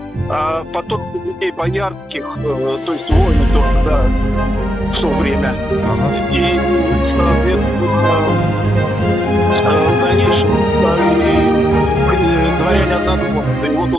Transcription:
Already playing: french horn section G3 B3, viola section D4, violin section B4 G5
0.15 double bass section F1, cello section F2, french horn section A3 C4, viola section F4, violin section C5 A5
0.40 viola section F4, violin section C5 A5
0.65 viola section F4, violin section C5 A5
0.88 double bass section F1, cello section F2, viola section F4, violin section C5 A5
1.13 viola section F4, violin section C5 A5
1.37 viola section F4, violin section C5 A5
1.62 double bass section C2, cello section C2, french horn section G3 E4, viola section E4, violin section C5 G5, cymbal swell
1.87 viola section E4, violin section C5 G5
2.11 french horn section D4, viola section E4, violin section C5 D5 G5, flute section D5
2.36 double bass section C2, cello section C2, viola section E4, french horn section E4, violin section C5 E5 G5, flute section E5
2.61 viola section E4, violin section C5 G5
2.86 viola section E4, french horn section F4, violin section C5 F5 G5, flute section F5
3.11 timpani F2, double bass section F2, cello section A#3, string section C4 G#4 C5 F5, viola section G#4 C5, concert bass drum, crash, sub drop
3.35 double bass section F2, viola section C4
3.47 double bass section F2, viola section G#4
3.60 trombone section C3 G#3, trumpet section C5
3.72 double bass section F2, viola section C4
3.83 double bass section F2, cello section G#3, french horn section C4, viola section G#4, flute section C5, violin section C5
3.97 double bass section F2, viola section F4
4.21 double bass section F2, viola section G#4
4.33 double bass section F2, trombone section C3 G#3, french horn section G#3, viola section F4, flute section G#4, violin section G#4, trumpet section C5
4.46 double bass section F2, viola section C4
4.57 double bass section D#2, cello section G3, french horn section A#3, string section A#3 A#4 D#5 G5, viola section G4 A#4, violin section A#4, flute section A#4
4.82 double bass section D#2, viola section A#3, french horn section A#3, violin section A#4, flute section A#4
4.94 double bass section D#2, viola section G4
5.06 trombone section D#3 G3, french horn section C#4, trumpet section A#4, flute section C#5, violin section C#5
5.19 double bass section D#2, viola section A#3
5.30 double bass section D#2, cello section G3, french horn section D#4, viola section G4, violin section D#5, flute section D#5
5.44 double bass section D#2, viola section D#4
5.69 double bass section D#2, viola section G4
5.80 double bass section D#2, viola section D#4, french horn section F4, trumpet section A#4, violin section F5, flute section F5
5.84 trombone section D#3 G3
5.94 double bass section D#2, viola section A#3
6.05 double bass section C#2, cello section G#3, string section C#4 G#4 C#5 G#5, viola section G#4 C#5
6.30 double bass section C#2, cello section G3, viola section C#4
6.42 double bass section C#2, viola section G#4
6.55 trombone section C#3 G#3, cello section G#3, trumpet section C#5
6.66 double bass section C#2, viola section C#4
6.79 double bass section C#2, cello section A#3, french horn section C#4, viola section G#4, violin section C#5, flute section C#5
6.92 double bass section C#2, viola section F4
7.16 double bass section C#2, viola section G#4
7.28 double bass section C#2, trombone section C#3 G#3, french horn section A#3, viola section F4, violin section A#4, flute section A#4, trumpet section C#5
7.40 double bass section C#2, viola section C#4
7.52 double bass section G#1, cello section G#3, french horn section C4, string section D#4 C5, viola section G#4 C5, violin section C5, flute section C5
7.77 double bass section G#1, viola section C4, french horn section C4, violin section C5, flute section C5
7.90 double bass section G#1, viola section G#4
8.02 trombone section D#3 G#3, trumpet section C5
8.15 double bass section G#1, viola section C4
8.26 double bass section G#1, cello section F3, french horn section F4, viola section G#4, flute section F5, violin section F5
8.39 double bass section G#1, viola section D#4
8.52 cello section D#3
8.63 double bass section G#1, viola section G#4
8.76 double bass section G#1, trombone section D#3 G#3, cello section A#3, viola section D#4, trumpet section C5
8.87 double bass section G#1, viola section C4
8.98 double bass section F2, cello section G#3, string section C4 F5, french horn section F4, viola section G#4, violin section F5, flute section F5
9.23 double bass section F2, viola section C4, french horn section G#4, violin section G#5, flute section G#5
9.36 double bass section F2, viola section G#4
9.49 trombone section C3 G#3, trumpet section C5
9.62 double bass section F2, viola section C4
9.74 double bass section F2, cello section C4, viola section G#4
9.86 double bass section F2, viola section F4
9.99 cello section A#3
10.11 double bass section F2, viola section G#4
10.22 double bass section F2, trombone section C3 G#3, cello section G#3, viola section F4, trumpet section C5
10.36 double bass section F2, viola section C4
10.47 double bass section D#2, cello section G3, string section D#4 G4 A#4 G5, viola section G4 D#5, french horn section A#4, violin section A#5, flute section A#5
10.72 double bass section D#2, viola section A#3
10.84 double bass section D#2, viola section G4
10.97 trombone section D#3 G3, french horn section F4, trumpet section A#4, violin section F5, flute section F5
11.08 double bass section D#2, viola section A#3
11.21 double bass section D#2, cello section A#3, viola section G4, french horn section G4, violin section G5, flute section G5
11.33 double bass section D#2, viola section D#4
11.59 double bass section D#2, viola section G4
11.71 double bass section D#2, trombone section D#3 G3, viola section D#4, french horn section G#4, trumpet section A#4, violin section G#5, flute section G#5
11.83 double bass section D#2, viola section A#3
11.95 double bass section C#2, cello section F3, string section F4 G#4 C#5 F5, viola section G#4 F5
12.20 double bass section C#2, viola section C#4
12.33 double bass section C#2, viola section G#4
12.45 trombone section F3 G#3, trumpet section C#5
12.57 double bass section C#2, viola section C#4
12.69 double bass section C#2, cello section G#3, french horn section D#4, viola section G#4, flute section D#5, violin section D#5
12.81 double bass section C#2, viola section F4
13.06 double bass section C#2, viola section G#4
13.18 double bass section C#2, trombone section F3 G#3, french horn section C#4, viola section F4, violin section C#5, flute section C#5, trumpet section C#5
13.31 double bass section C#2, viola section C#4
13.42 double bass section C2, string section C4 G4 C5 G5, cello section C4, french horn section D#4, viola section C5, violin section D#5, flute section D#5
13.68 double bass section C2, viola section D#4
13.80 double bass section C2, viola section C5
13.92 french horn section D#4, flute section D#5, violin section D#5

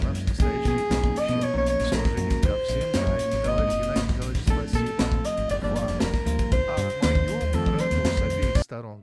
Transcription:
Already playing: fretless electric bass F#2, tine electric piano G#3 A#3 C#4 E4
0.02 kick
0.15 hi-hat pedal, ride
0.27 kick, ride
0.38 fretless electric bass B1, tine electric piano F3 A#3 C#4 D#4, soprano saxophone G#4, kick, ride
0.65 fretless electric bass B2, soprano saxophone G#4, kick, hi-hat pedal, ride
0.78 ride
0.90 fretless electric bass B1, tine electric piano F3 A#3 C#4 D#4, snare, ride
1.04 kick
1.16 soprano saxophone D#5, hi-hat pedal, ride
1.28 fretless electric bass B2, ride
1.41 soprano saxophone C#5, ride
1.54 fretless electric bass B1, tine electric piano F3 A#3 C#4 D#4
1.58 soprano saxophone C#5
1.66 soprano saxophone C#5, hi-hat pedal, ride
1.80 fretless electric bass A#1, snare, ride
1.92 fretless electric bass A#1, soprano saxophone A#4, snare, ride
2.05 kick, snare
2.17 fretless electric bass F#2, tine electric piano F3 A#3 C#4 F#4, hi-hat pedal, ride
2.30 muted fretless electric bass stroke, kick, snare, ride
2.43 fretless electric bass D#2, soprano saxophone C5, kick, ride
2.56 muted fretless electric bass stroke
2.68 fretless electric bass A#1, hi-hat pedal, ride
2.81 ride
2.94 fretless electric bass F#2, tine electric piano F#3 A#3 C#4 F4, soprano saxophone C#5, snare, ride
3.07 kick
3.19 muted fretless electric bass stroke, hi-hat pedal, ride
3.31 fretless electric bass A1, snare, ride
3.44 fretless electric bass G#1, tine electric piano F#3 A#3 C4 D#4, ride
3.48 soprano saxophone D#5
3.58 fretless electric bass G#2, kick
3.70 fretless electric bass F#1, hi-hat pedal, ride
3.83 ride
3.96 fretless electric bass G#1, snare, ride
4.09 kick, snare
4.22 fretless electric bass A#1, hi-hat pedal, ride
4.35 kick, snare, ride
4.46 fretless electric bass A#1, tine electric piano F3 A3 C4 D4, kick, ride
4.50 soprano saxophone A4
4.73 fretless electric bass A#2, soprano saxophone A4, kick, hi-hat pedal, ride
4.86 ride
4.98 fretless electric bass A#1, tine electric piano F3 A3 C4 F4, snare, ride
5.12 kick
5.24 soprano saxophone D#5, hi-hat pedal, ride
5.37 fretless electric bass G#1, ride
5.49 fretless electric bass G1, soprano saxophone D5, ride
5.61 fretless electric bass G1, tine electric piano F3 G3 A#3 D4, soprano saxophone D5
5.76 soprano saxophone D5, hi-hat pedal, ride
5.88 fretless electric bass F1, snare, ride
6.00 fretless electric bass F1, soprano saxophone A#4, snare, ride
6.14 kick, snare
6.25 fretless electric bass D2, tine electric piano F3 G3 A#3 F4, hi-hat pedal, ride
6.39 kick, ride
6.52 fretless electric bass C2, soprano saxophone C5, kick, ride
6.65 muted fretless electric bass stroke
6.77 fretless electric bass G2, hi-hat pedal, ride
6.90 muted fretless electric bass stroke, ride
7.02 fretless electric bass D#2, tine electric piano D#3 F3 A#3 D4, soprano saxophone C5, snare, ride
7.15 kick
7.28 muted fretless electric bass stroke, hi-hat pedal, ride
7.41 fretless electric bass D#2, ride
7.53 fretless electric bass F2, tine electric piano D#3 G3 A3 C4, soprano saxophone A4, ride
7.66 fretless electric bass F3, kick
7.78 soprano saxophone C5, hi-hat pedal, ride
7.91 fretless electric bass F2, snare, ride
8.04 fretless electric bass F2, snare, ride
8.17 kick
8.30 hi-hat pedal, ride
8.42 kick, snare, ride
8.55 fretless electric bass A#1, tine electric piano D3 F3 G#3 C4, soprano saxophone D5, kick, ride

